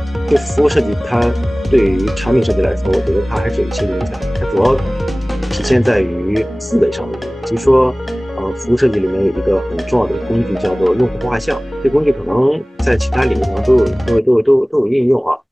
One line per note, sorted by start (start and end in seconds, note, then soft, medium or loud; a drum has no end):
0.00 1.06 C#2 medium
0.00 2.47 F3 medium
0.00 2.47 G#3 medium
0.00 2.47 C#4 medium
0.00 4.18 A#4 medium
0.00 0.38 F#5 loud
0.07 closed hi-hat soft
0.15 0.26 A#4 medium
0.15 kick loud
0.28 0.33 A#3 medium
0.28 closed hi-hat soft
0.28 high bongo medium
0.35 0.80 F5 loud
0.35 cross-stick loud
0.35 closed hi-hat medium
0.50 0.54 C#5 medium
0.50 kick loud
0.58 high bongo medium
0.58 low conga medium
0.71 0.78 A#4 loud
0.71 kick loud
0.71 closed hi-hat medium
0.71 high bongo soft
0.78 0.87 A#3 medium
0.78 1.18 D#5 medium
0.78 closed hi-hat medium
0.92 kick loud
1.01 1.08 C#5 medium
1.14 kick loud
1.14 low conga medium
1.21 1.60 C#2 medium
1.21 1.33 A#4 loud
1.21 1.26 C#5 medium
1.21 cross-stick loud
1.21 closed hi-hat medium
1.35 1.40 A#3 medium
1.35 closed hi-hat soft
1.42 1.82 C#5 medium
1.42 kick loud
1.57 1.61 C#5 medium
1.65 2.34 G#1 medium
1.65 kick loud
1.65 closed hi-hat medium
1.78 1.85 A#4 loud
1.78 closed hi-hat soft
1.86 1.94 A#3 medium
1.86 kick loud
2.00 closed hi-hat soft
2.08 2.15 C#5 medium
2.08 kick loud
2.08 cross-stick loud
2.21 closed hi-hat medium
2.28 2.40 A#4 loud
2.28 2.33 C#5 loud
2.42 2.47 A#3 medium
2.42 kick loud
2.42 closed hi-hat soft
2.49 4.17 B1 loud
2.49 5.90 F#3 medium
2.49 4.20 B3 medium
2.49 4.20 D#4 medium
2.49 2.90 D#5 loud
2.49 closed hi-hat medium
2.64 2.69 B4 medium
2.64 kick loud
2.85 2.92 A#4 loud
2.85 kick loud
2.85 kick medium
2.85 low conga medium
2.91 3.01 A#3 medium
2.91 3.33 C#5 medium
2.91 kick medium
2.91 cross-stick loud
2.91 closed hi-hat medium
3.07 kick loud
3.07 closed hi-hat soft
3.15 3.22 B4 medium
3.35 3.48 A#4 loud
3.35 3.80 C#5 loud
3.35 kick loud
3.35 closed hi-hat medium
3.50 3.54 A#3 medium
3.50 closed hi-hat soft
3.71 3.76 B4 medium
3.71 closed hi-hat soft
3.71 high bongo medium
3.78 4.18 D#5 loud
3.78 kick loud
3.78 cross-stick loud
3.78 closed hi-hat medium
3.92 3.99 A#4 loud
4.01 4.08 A#3 medium
4.01 kick loud
4.01 high bongo medium
4.01 low conga medium
4.14 closed hi-hat medium
4.14 high bongo medium
4.20 4.49 F#1 loud
4.20 4.65 C#5 loud
4.20 4.29 C#5 medium
4.20 closed hi-hat medium
4.35 kick loud
4.35 cross-stick medium
4.43 4.55 A#4 loud
4.57 4.61 A#3 medium
4.57 kick soft
4.57 kick medium
4.57 high bongo medium
4.57 low conga loud
4.62 4.86 B4 medium
4.62 kick medium
4.65 5.03 F#1 medium
4.65 kick medium
4.65 cross-stick loud
4.65 closed hi-hat medium
4.69 kick medium
4.72 kick medium
4.78 4.83 C#5 medium
4.78 kick loud
4.78 high bongo medium
4.85 5.46 C5 medium
4.85 low conga medium
5.00 5.07 A#4 loud
5.00 kick loud
5.00 closed hi-hat soft
5.08 5.71 G#1 medium
5.08 5.15 C4 medium
5.08 snare medium
5.08 closed hi-hat medium
5.21 closed hi-hat soft
5.29 5.34 C5 loud
5.29 snare medium
5.29 high tom medium
5.29 high bongo medium
5.43 snare medium
5.43 closed hi-hat soft
5.47 kick loud
5.47 closed hi-hat soft
5.51 5.58 C5 medium
5.51 cross-stick soft
5.51 snare medium
5.51 closed hi-hat medium
5.54 cross-stick medium
5.57 cross-stick medium
5.57 closed hi-hat soft
5.61 5.68 G#4 medium
5.61 cross-stick medium
5.64 cross-stick medium
5.66 cross-stick medium
5.68 cross-stick medium
5.70 5.87 G#2 loud
5.70 5.76 C4 medium
5.70 kick loud
5.70 cross-stick loud
5.70 mid tom medium
5.85 5.88 C4 medium
5.85 snare medium
5.92 7.63 C#2 medium
5.92 9.33 A#2 medium
5.92 9.33 F3 medium
5.92 6.01 A#3 medium
5.92 9.33 C#4 medium
5.92 12.36 C#4 medium
5.92 9.33 G#4 medium
5.92 6.37 C#5 medium
5.92 12.36 C#5 medium
5.92 closed hi-hat soft
6.15 6.22 C#5 medium
6.35 6.48 A#4 medium
6.35 6.80 D#5 medium
6.35 cross-stick loud
6.50 6.54 A#3 medium
6.71 6.76 C#5 medium
6.78 7.01 C#5 medium
6.92 6.99 A#4 medium
6.99 7.08 A#3 medium
6.99 7.44 B4 medium
7.14 high bongo soft
7.22 7.29 C#5 medium
7.22 cross-stick loud
7.42 7.65 A#4 medium
7.42 7.55 A#4 medium
7.42 high bongo medium
7.57 7.61 A#3 medium
7.57 high bongo soft
7.63 9.35 C#2 medium
7.63 8.08 G#4 medium
7.78 7.83 C#5 medium
8.00 8.07 A#4 medium
8.06 8.15 A#3 medium
8.06 9.10 A#4 medium
8.06 cross-stick loud
8.29 8.37 C#5 medium
8.51 8.62 A#4 medium
8.64 8.68 A#3 medium
8.85 8.90 C#5 medium
8.93 cross-stick loud
9.07 9.14 A#4 medium
9.15 9.22 A#3 medium
9.35 11.06 B1 medium
9.35 12.33 F#3 medium
9.35 11.06 B3 medium
9.35 11.06 D#4 medium
9.35 12.33 A#4 medium
9.35 9.44 B4 medium
9.35 9.80 C#5 medium
9.58 9.69 A#4 loud
9.71 9.76 A#3 medium
9.78 10.23 D#5 medium
9.78 cross-stick loud
9.92 9.97 B4 medium
10.14 10.21 A#4 medium
10.20 10.30 A#3 medium
10.20 10.57 C#5 medium
10.43 10.51 B4 medium
10.55 10.64 D#5 medium
10.55 high bongo soft
10.63 10.76 A#4 medium
10.63 11.08 F#5 medium
10.63 cross-stick loud
10.78 10.83 A#3 medium
10.86 high bongo medium
11.00 11.04 B4 medium
11.00 high bongo soft
11.06 12.36 F#1 medium
11.06 12.35 C#4 medium
11.06 12.35 F4 medium
11.06 12.32 C#5 medium
11.21 11.28 A#4 medium
11.21 cross-stick medium
11.29 11.37 A#3 medium
11.51 11.58 C#5 medium
11.51 cross-stick loud
11.72 11.83 A#4 medium
11.85 11.90 A#3 medium
12.07 12.11 C#5 medium
12.28 12.33 C#4 medium
12.79 14.19 C#2 loud
12.79 14.19 F3 medium
12.79 14.19 G#3 medium
12.79 12.87 A#3 medium
12.79 14.19 C#4 medium
12.79 14.19 A#5 medium
12.79 closed hi-hat medium
12.79 high bongo soft
12.92 kick loud
12.92 closed hi-hat soft
13.01 13.08 C#5 medium
13.01 closed hi-hat loud
13.12 13.41 F#5 loud
13.12 high bongo medium
13.18 13.33 A#4 loud
13.18 closed hi-hat soft
13.22 cross-stick loud
13.22 closed hi-hat medium
13.35 13.40 A#3 medium
13.35 closed hi-hat soft
13.35 low conga medium
13.42 13.63 F5 loud
13.42 kick loud
13.42 closed hi-hat loud
13.57 13.61 C#5 medium
13.57 closed hi-hat soft
13.57 high bongo medium
13.63 14.08 D#5 loud
13.63 closed hi-hat medium
13.78 13.85 A#4 loud
13.78 closed hi-hat soft
13.86 13.94 A#3 medium
13.86 kick loud
13.86 closed hi-hat loud
13.90 kick medium
13.93 kick medium
13.96 kick medium
14.00 kick soft
14.00 closed hi-hat soft
14.00 high bongo medium
14.02 kick soft
14.04 kick soft
14.06 14.19 C#5 medium
14.06 14.15 C#5 medium
14.06 kick soft
14.06 cross-stick loud
14.06 closed hi-hat medium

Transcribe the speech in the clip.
就是服务设计它对于产品设计来说，我觉得它还是有一些影响，它主要体现在于思维上的，比如说。呃，服务设计里面有一个很重要的工具，叫做用户画像。这工具可能在其他领域可能都有、都有、都有、都有都有应用啊。